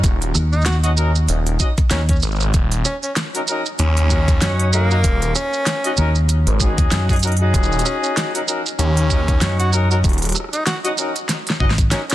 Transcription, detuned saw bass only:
0.04 0.33 D#1 loud
1.29 1.58 D#1 loud
2.23 2.52 G#1 loud
2.54 2.83 D#1 loud
3.79 4.39 D#2 loud
5.04 5.33 D#1 loud
6.47 6.75 G#1 loud
7.54 7.83 D#1 loud
8.79 9.39 D#2 loud
10.04 10.33 D#1 loud

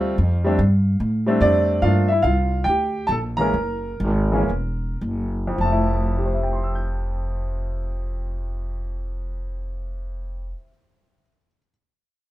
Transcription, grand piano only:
0.00 0.15 G3 loud
0.00 0.15 A3 medium
0.00 0.15 C4 medium
0.00 0.16 F4 medium
0.00 1.37 F5 medium
0.44 0.57 G3 medium
0.44 0.58 A3 medium
0.44 0.58 C4 medium
0.44 0.59 D4 medium
1.26 1.79 G3 medium
1.26 1.80 A3 medium
1.26 1.80 C4 medium
1.26 1.42 D4 medium
1.41 1.81 D4 medium
1.41 1.84 D5 loud
1.82 2.07 F3 medium
1.82 2.07 A3 medium
1.82 2.07 A#3 medium
1.82 2.08 D4 medium
1.82 2.09 F4 medium
1.82 2.10 F5 medium
2.08 2.24 E4 medium
2.08 2.24 E5 medium
2.22 2.62 F5 medium
2.26 2.64 F4 medium
2.64 3.09 G5 medium
2.69 3.08 G4 medium
3.07 3.14 A5 loud
3.11 3.18 A4 medium
3.37 3.52 E3 medium
3.37 3.52 G#3 medium
3.37 3.53 A#3 medium
3.37 3.53 C#4 medium
3.37 4.98 A#5 loud
3.41 5.00 A#4 medium
4.32 4.48 E3 medium
4.32 4.48 G#3 medium
4.32 4.49 A#3 medium
4.32 4.49 C#4 medium
5.47 10.45 F2 medium
5.56 10.53 F3 medium
5.61 10.62 A3 medium
5.61 10.55 A5 medium
5.72 10.70 E4 medium
6.18 11.12 G4 soft
6.26 11.19 C5 soft
6.34 11.28 E5 soft
6.43 11.37 G5 soft
6.53 11.47 C6 soft
6.64 11.57 E6 soft
6.75 11.69 G6 soft

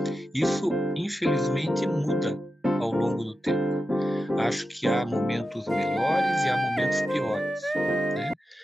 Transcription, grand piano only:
0.15 0.22 F4 soft
0.15 0.23 A4 soft
0.41 0.52 D3 medium
0.41 0.52 G3 medium
0.41 0.52 C4 medium
0.41 0.53 F4 medium
0.41 0.53 G4 loud
0.56 0.63 F4 soft
0.70 0.89 D3 medium
0.70 0.89 G3 medium
0.70 0.90 C4 medium
0.70 0.90 F4 medium
0.70 0.90 C5 medium
0.97 1.04 F4 soft
0.97 1.05 G4 soft
1.25 1.54 D3 loud
1.25 1.54 G3 medium
1.25 1.54 C4 medium
1.25 1.54 F4 medium
1.25 1.54 C5 loud
1.66 1.95 D3 medium
1.66 1.95 G3 medium
1.66 1.95 C4 medium
1.66 1.96 F4 medium
1.66 1.96 A#4 medium
2.07 2.27 D3 medium
2.07 2.27 G3 medium
2.07 2.28 C4 medium
2.07 2.28 F4 medium
2.07 2.28 C5 medium
2.36 2.43 F4 soft
2.36 2.44 C5 soft
2.64 2.74 D3 loud
2.64 2.74 G3 medium
2.64 2.74 C4 medium
2.64 2.74 F4 medium
2.64 2.74 A4 loud
2.78 2.84 F4 soft
2.78 2.85 A4 soft
2.92 3.11 D3 medium
2.92 3.11 G3 medium
2.92 3.11 C4 medium
2.92 3.11 F4 medium
2.92 3.12 A#4 medium
3.19 3.26 F4 soft
3.46 3.75 D3 loud
3.46 3.75 G3 medium
3.46 3.75 C4 medium
3.46 3.75 F4 medium
3.46 3.76 C5 loud
3.89 4.17 D3 medium
3.89 4.17 G3 medium
3.89 4.17 C4 medium
3.89 4.18 F4 medium
3.89 4.18 G4 medium
4.28 4.48 D3 medium
4.28 4.48 G3 medium
4.28 4.49 C4 medium
4.28 4.49 F4 medium
4.28 4.49 G4 medium
4.57 4.64 F4 soft
4.57 4.64 A#4 soft
4.84 4.94 D3 medium
4.84 4.94 G3 medium
4.84 4.95 C4 medium
4.84 4.95 F4 medium
4.84 4.95 C5 loud
4.84 5.10 G5 medium
4.99 5.05 F4 soft
5.11 5.31 D3 medium
5.11 5.31 G3 medium
5.11 5.31 C4 medium
5.11 5.32 F4 medium
5.11 5.31 A4 medium
5.11 5.38 F5 medium
5.40 5.47 F4 soft
5.40 5.47 A#4 soft
5.40 5.65 D#5 medium
5.66 5.95 D3 medium
5.66 5.95 G3 medium
5.66 5.95 C4 medium
5.66 5.96 F4 medium
5.66 5.96 A#4 medium
6.08 6.56 D3 medium
6.08 6.56 G3 medium
6.08 6.56 C4 medium
6.08 6.56 F4 medium
6.08 6.56 C5 medium
6.77 7.44 D3 medium
6.77 7.44 G3 medium
6.77 7.44 C4 medium
6.77 7.45 F4 medium
6.77 7.45 A#4 medium
7.74 7.84 D3 medium
7.74 7.84 G3 medium
7.74 7.84 C4 medium
7.74 7.84 F4 medium
7.74 7.85 A#4 medium
7.87 8.16 D3 medium
7.87 8.16 G3 medium
7.87 8.16 C4 medium
7.87 8.17 F4 medium
7.87 8.17 C5 medium
8.30 8.33 D3 medium
8.30 8.33 G3 medium

